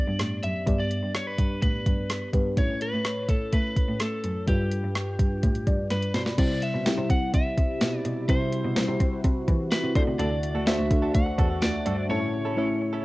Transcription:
Already playing: fm electric piano G2 B3 D4 G4 D5, lead electric guitar D5
0.08 cello G2
0.19 cello A2, cross-stick, closed hi-hat
0.43 cello F#2, lead electric guitar E5, closed hi-hat
0.66 cello G2, fm electric piano G2 B3 D4 G4 D5, kick, closed hi-hat
0.80 lead electric guitar D5
0.91 closed hi-hat
1.03 cello G2
1.14 lead electric guitar C#5, cross-stick, closed hi-hat
1.27 lead electric guitar B4
1.38 cello G2, kick, closed hi-hat
1.62 cello A2, lead electric guitar B4, kick, closed hi-hat
1.86 cello G2, kick, closed hi-hat
2.10 cross-stick, closed hi-hat
2.33 cello G2, fm electric piano B3 D4 G4 B4, kick, closed hi-hat
2.56 cello A2, fm electric piano A2 A3 C#4 E4 C#5, lead electric guitar C#5, kick, closed hi-hat
2.81 lead electric guitar B4, closed hi-hat
2.93 cello A2
3.05 cross-stick, closed hi-hat
3.29 cello A2, lead electric guitar A4, kick, closed hi-hat
3.53 cello A3, lead electric guitar B4, kick, closed hi-hat
3.77 kick, closed hi-hat
3.88 cello A2
4.00 cello A2, lead electric guitar A4, cross-stick, closed hi-hat
4.24 cello F#2, closed hi-hat
4.47 cello G2, fm electric piano G2 G3 D4 F4 B4, lead electric guitar G4, kick, closed hi-hat
4.72 closed hi-hat
4.84 cello G2
4.95 cross-stick, closed hi-hat
5.19 cello G2, kick, closed hi-hat
5.43 cello A2, kick, closed hi-hat
5.55 closed hi-hat
5.67 cello G2, fm electric piano D5, kick, closed hi-hat
5.90 cello G2, lead electric guitar B4, fm electric piano B5, snare, closed hi-hat
6.02 closed hi-hat
6.14 cello B2, lead electric guitar C5, snare, closed hi-hat
6.26 snare
6.38 fm electric piano C3 G3 C4 E4 C5, cello C3, analog synth pad C3 G3 E4, lead electric guitar D5, kick, closed hi-hat, crash
6.62 lead electric guitar E5, closed hi-hat
6.74 cello B2
6.85 fm electric piano G3 C4 E4 G4, snare, closed hi-hat, tambourine
6.98 cello C3
7.10 cello C4, lead electric guitar F#5, kick, closed hi-hat
7.34 cello C3, lead electric guitar E5, kick, closed hi-hat
7.58 cello C3, kick, closed hi-hat
7.81 cello B2, snare, closed hi-hat, tambourine
7.98 lead electric guitar D5
8.05 cello B2, closed hi-hat
8.28 fm electric piano C3 G3 C4 E4 C5, cello C3, analog synth pad F#4, lead electric guitar C5, kick, closed hi-hat
8.53 closed hi-hat
8.64 cello B2
8.76 fm electric piano G3 C4 E4 C5, snare, closed hi-hat, tambourine
8.88 cello C3
9.00 cello C4, kick, closed hi-hat
9.24 cello C3, kick, closed hi-hat
9.48 cello E3, kick, closed hi-hat
9.71 lead electric guitar B4, snare, closed hi-hat, tambourine
9.83 cello C3
9.95 analog synth pad D3 A3 F#4, cello D3, fm electric piano D3 A3 D4 F#4 D5, lead electric guitar C5, kick, closed hi-hat
10.07 cello C3
10.19 cello D2, clean electric guitar D4 F#4 A4, lead electric guitar D5, closed hi-hat
10.31 muted clean electric guitar stroke
10.43 muted clean electric guitar stroke, closed hi-hat
10.55 cello D2, clean electric guitar D4 F#4 A4
10.66 fm electric piano A3 D4 F#4 C5, clean electric guitar D4 F#4 A4, lead electric guitar E5, snare, closed hi-hat, tambourine
10.79 cello D2, muted clean electric guitar stroke
10.90 cello D3, muted clean electric guitar stroke, kick, closed hi-hat
11.02 clean electric guitar D4 F#4 A4
11.14 cello D2, lead electric guitar F#5, muted clean electric guitar stroke, kick, closed hi-hat
11.26 muted clean electric guitar stroke
11.38 cello E2, clean electric guitar D4 F#4 A4, kick, closed hi-hat
11.50 clean electric guitar D4 F#4 A4
11.62 cello D2, lead electric guitar D5, snare, closed hi-hat, tambourine
11.74 muted clean electric guitar stroke
11.86 cello G2, clean electric guitar D4 F#4 A4, closed hi-hat
11.98 muted clean electric guitar stroke
12.09 fm electric piano A2 A3 C#4 E4 C#5, analog synth pad C#3 E4, clean electric guitar C#4 E4 A4, lead electric guitar C#5
12.21 muted clean electric guitar stroke
12.33 muted clean electric guitar stroke
12.45 clean electric guitar C#4 E4 A4
12.57 fm electric piano A3 C#4 E4 C#5, clean electric guitar C#4 E4 A4
12.69 muted clean electric guitar stroke
12.81 muted clean electric guitar stroke
12.93 clean electric guitar C#4 E4 A4

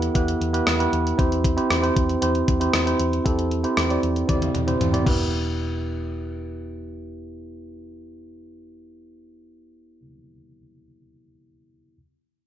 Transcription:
Already playing: tine electric piano B3 E4 G4 A4 B4
0.02 closed hi-hat
0.15 picked electric bass E2, tine electric piano B3 E4 G4 B4, kick, closed hi-hat
0.28 closed hi-hat
0.41 picked electric bass E2, closed hi-hat
0.53 tine electric piano B3 E4 G4 B4, closed hi-hat
0.67 picked electric bass E2, cross-stick, closed hi-hat
0.79 tine electric piano B3 E4 G4 B4, closed hi-hat
0.93 picked electric bass E2, closed hi-hat
1.07 closed hi-hat
1.18 picked electric bass E2, tine electric piano C4 E4 G4 C5, kick, closed hi-hat
1.32 closed hi-hat
1.44 kick, closed hi-hat
1.57 tine electric piano C4 E4 G4 C5, closed hi-hat
1.70 picked electric bass E2, cross-stick, closed hi-hat
1.82 tine electric piano C4 E4 G4 C5, closed hi-hat
1.96 picked electric bass E2, kick, closed hi-hat
2.09 closed hi-hat
2.21 picked electric bass E2, tine electric piano C4 E4 G4 C5, closed hi-hat
2.35 closed hi-hat
2.48 picked electric bass E2, kick, closed hi-hat
2.60 tine electric piano C4 E4 G4 C5, closed hi-hat
2.73 picked electric bass E2, cross-stick, closed hi-hat
2.86 tine electric piano C4 E4 G4 C5, closed hi-hat
3.00 picked electric bass E2, closed hi-hat
3.13 closed hi-hat
3.25 picked electric bass E2, tine electric piano C4 E4 G4 A4, kick, closed hi-hat
3.39 closed hi-hat
3.51 closed hi-hat
3.63 tine electric piano C4 E4 G4 C5, closed hi-hat
3.77 picked electric bass E2, cross-stick, closed hi-hat
3.89 tine electric piano C4 E4 G4 D5, closed hi-hat
4.03 picked electric bass E2, closed hi-hat
4.16 closed hi-hat
4.28 picked electric bass E2, tine electric piano C4 E4 G4 D5, kick, closed hi-hat, high tom
4.42 closed hi-hat, high tom
4.55 picked electric bass E2, closed hi-hat, mid tom
4.67 tine electric piano C4 E4 G4 C5, closed hi-hat, mid tom
4.81 picked electric bass E2, closed hi-hat, mid tom
4.92 tine electric piano C4 E4 G4 D5, closed hi-hat, mid tom
5.04 picked electric bass E1, tine electric piano B3 E4 G4, kick, crash
5.08 tine electric piano B4

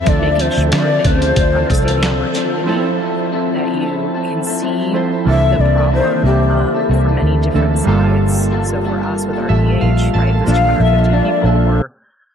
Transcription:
0.05 fingered electric bass D2, clean electric guitar D3 C4 F4, synth keys F3 C4 D4, shakuhachi D5, kick, closed hi-hat
0.09 clean electric guitar A4, synth keys A4
0.39 clean electric guitar D3 C4 F4 A4, shakuhachi C5, closed hi-hat
0.57 fingered electric bass D2
0.72 fingered electric bass D3, clean electric guitar D3 C4 F4 A4, shakuhachi D5, snare, closed hi-hat
1.04 fingered electric bass D2, clean electric guitar D3 C4 F4 A4, shakuhachi C5, kick, closed hi-hat
1.22 clean electric guitar C4 F4 A4, closed hi-hat
1.36 fingered electric bass D2, kick, closed hi-hat
1.55 clean electric guitar C4 F4 A4
1.70 fingered electric bass C2, shakuhachi A4, kick, closed hi-hat
1.88 clean electric guitar C4 F4 A4, closed hi-hat
2.02 clean electric guitar D3 C4 F4 A4, snare, closed hi-hat
2.34 clean electric guitar D3 C4 F4 A4, snare, closed hi-hat
2.52 clean electric guitar C4 F4 A4
2.64 synth keys F3 C4 E4, clean electric guitar F3
2.68 clean electric guitar C4 E4 A4, synth keys A4
3.00 clean electric guitar F3 C4 E4 A4
3.31 clean electric guitar F3 C4 E4 A4
3.64 clean electric guitar F3 C4 E4 A4
3.82 clean electric guitar C4 E4 A4
4.14 clean electric guitar C4 E4 A4
4.47 clean electric guitar C4 E4 A4
4.62 clean electric guitar F3 C4 E4 A4
4.93 synth keys F3 C4 E4 C5, clean electric guitar F3 C4 E4 A4
5.11 clean electric guitar C4 E4 A4
5.25 fingered electric bass C2, clean electric guitar C3 A#3 E4 A4, synth keys E3 A#3 D4
5.29 synth keys A4, shakuhachi E5
5.58 fingered electric bass C2, shakuhachi D5
5.77 clean electric guitar A#3 E4 A4
5.92 clean electric guitar C3 A#3 E4 A4, shakuhachi C5
6.23 fingered electric bass C2, clean electric guitar C3 A#3 E4, shakuhachi G4
6.27 clean electric guitar A4
6.75 clean electric guitar A#3 E4 A4
6.89 fingered electric bass C2, clean electric guitar C3 A#3 E4 A4
7.08 clean electric guitar A#3 E4 A4
7.21 fingered electric bass D2
7.53 fingered electric bass D2, clean electric guitar C3 A#3 E4, synth keys E3 A#3 D4 A4
7.57 clean electric guitar A4
7.73 clean electric guitar A#3 E4 A4
7.84 fingered electric bass G1, synth keys G3 A#3 F4, clean electric guitar G3
7.88 clean electric guitar A#3 F4 A4, synth keys A4
8.37 clean electric guitar A#3 F4 A4
8.51 clean electric guitar G3 A#3 F4 A4
8.84 clean electric guitar G3 A#3 F4 A4
9.02 clean electric guitar A#3 F4 A4
9.34 clean electric guitar A#3 F4 A4
9.48 fingered electric bass A1, clean electric guitar G3 A#3 F4 A4, synth keys E5
9.81 fingered electric bass A#1, synth keys F5
10.13 fingered electric bass A1, clean electric guitar G3 A#3 F4 A4, synth keys A5
10.32 clean electric guitar A#3 F4 A4
10.44 fingered electric bass A#1, synth keys F3 A#3 D4, clean electric guitar A#3 D4
10.49 clean electric guitar F4 A4, synth keys A4, shakuhachi F5
10.79 fingered electric bass A#1, shakuhachi E5
10.97 clean electric guitar D4 F4 A4
11.12 clean electric guitar A#3 D4 F4 A4, shakuhachi D5
11.43 fingered electric bass A#1, clean electric guitar A#3 D4 F4 A4, shakuhachi A4

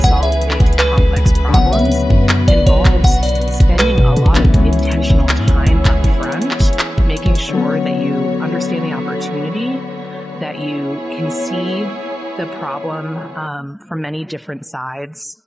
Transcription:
Already playing: string section C#3 E3 G#4 B4, harp E3 G#3 B3 C#4
0.04 808-style bass C#2, synth bell F#5, kick, closed hi-hat
0.23 synth bell E5, closed hi-hat
0.32 closed hi-hat
0.42 closed hi-hat
0.51 clap
0.60 808-style bass C#2, kick, closed hi-hat
0.66 closed hi-hat
0.73 closed hi-hat
0.79 synth bell B4, clap, closed hi-hat
0.98 808-style bass C#2, kick
1.16 808-style bass C#2, closed hi-hat
1.26 808-style bass C#2, kick
1.35 closed hi-hat
1.48 harp D3 F#3
1.54 808-style bass B1, string section B2 B3 F#4, harp B3, synth bell F#5, kick, closed hi-hat
1.60 harp C#3
1.73 synth bell E5, closed hi-hat
1.79 808-style bass D2, closed hi-hat
1.85 closed hi-hat
1.92 closed hi-hat
2.10 808-style bass F#2, kick
2.29 clap, closed hi-hat
2.48 808-style bass B1, synth bell D5, kick, closed hi-hat
2.66 808-style bass B1, synth bell C#5, kick, closed hi-hat
2.85 808-style bass B1, kick, clap, closed hi-hat
3.04 808-style bass B1, synth bell F#5, kick, closed hi-hat
3.23 synth bell D5, closed hi-hat, open hi-hat
3.29 closed hi-hat
3.35 closed hi-hat
3.42 closed hi-hat
3.48 closed hi-hat
3.54 closed hi-hat
3.60 808-style bass B1, kick, closed hi-hat
3.79 synth bell B4, clap, closed hi-hat
3.98 808-style bass B2, kick
4.17 808-style bass B2, closed hi-hat
4.26 808-style bass B1, kick
4.32 harp D3 F#3 B3, clap, closed hi-hat
4.38 harp C#4
4.45 808-style bass B1, harp E3, kick
4.52 808-style bass C#2, harp G#3 B3, string section B3 E4 G#4 C#5, kick, closed hi-hat
4.60 harp C#4
4.73 closed hi-hat
4.79 closed hi-hat
4.85 closed hi-hat
4.92 closed hi-hat
5.10 808-style bass C#2, kick
5.29 clap, closed hi-hat
5.38 808-style bass G#2
5.48 808-style bass C#2, kick, closed hi-hat
5.67 808-style bass C#2, kick, closed hi-hat
5.85 808-style bass C#2, kick, clap, closed hi-hat
6.04 kick, closed hi-hat
6.23 closed hi-hat
6.32 closed hi-hat
6.42 closed hi-hat
6.51 clap
6.60 kick, closed hi-hat
6.67 closed hi-hat
6.73 closed hi-hat
6.79 clap, closed hi-hat
6.98 kick
7.17 closed hi-hat
7.26 kick
7.35 closed hi-hat
7.49 harp D3 F#3
7.54 string section D3 B3 F#4, harp B3
7.60 harp C#4
10.54 string section B3 E4 G#4 C#5

